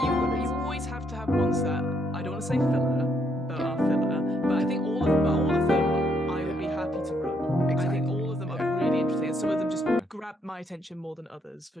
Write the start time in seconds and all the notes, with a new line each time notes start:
Already playing: C6
0.03 D2 D3 C4
0.07 F4
1.28 G2 D3 B3
1.33 F4
2.49 C3 B3
2.57 D4 E4
3.59 E4
3.78 G3 B3 D4 E4
4.43 G3 B3 D4
5.00 D#2 D#3
5.06 G3 A#3 D#4
5.11 C#4
5.49 F4
5.69 A#3 C#4 G4
6.63 D#5
6.78 C#5
6.94 C5
7.09 A#4
7.24 G4
7.39 D#4
7.49 C3 F3
7.60 D#4
8.59 F4
8.81 A#3 C4 D#4
9.43 D#4
9.86 A3 B3 F4